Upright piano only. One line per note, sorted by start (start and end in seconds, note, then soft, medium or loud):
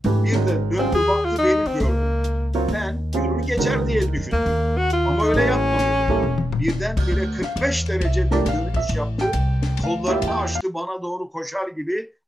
0.05 0.31 E3 medium
0.05 0.31 A3 medium
0.05 0.31 D4 medium
0.05 0.31 G4 medium
0.05 0.31 B4 medium
0.34 0.72 D#3 medium
0.34 0.72 G#3 medium
0.34 0.72 C#4 medium
0.34 0.72 F#4 medium
0.34 0.72 A#4 medium
0.79 0.92 C#3 medium
0.79 0.92 F#3 medium
0.79 0.92 C4 medium
0.79 0.92 F4 medium
0.79 0.92 G#4 medium
2.55 2.68 F#3 medium
2.55 2.68 C4 medium
2.55 2.68 F4 medium
2.55 2.68 A#4 medium
2.55 2.68 C#5 medium
3.14 3.40 C#3 medium
3.14 3.40 F#3 medium
3.14 3.40 C4 medium
3.14 3.41 F4 medium
3.14 3.40 G#4 medium
3.59 4.82 D#3 medium
3.59 4.82 G#3 medium
3.59 4.82 C#4 medium
3.59 4.82 F#4 medium
3.59 4.82 A#4 medium
5.36 6.03 G3 soft
5.36 6.03 A#3 medium
5.36 6.03 C#4 medium
5.36 6.03 E4 medium
5.36 6.04 A4 medium
6.10 6.23 G3 medium
6.10 6.23 A#3 medium
6.10 6.23 C#4 medium
6.10 6.23 E4 medium
6.10 6.23 A4 medium
7.44 7.98 F5 medium
8.05 8.32 E5 medium
8.32 8.45 A3 medium
8.32 8.45 D4 medium
8.32 8.45 G4 medium
8.32 8.45 A#4 medium
8.32 8.46 D5 medium
8.49 8.75 F5 medium
8.76 8.90 E5 medium
9.21 9.76 G5 loud
9.83 10.10 F5 medium
10.07 10.61 A#3 medium
10.07 10.61 E4 medium
10.07 10.61 F4 medium
10.07 10.61 G4 medium
10.07 10.24 E5 medium
10.27 10.54 G5 medium
10.55 10.61 F5 medium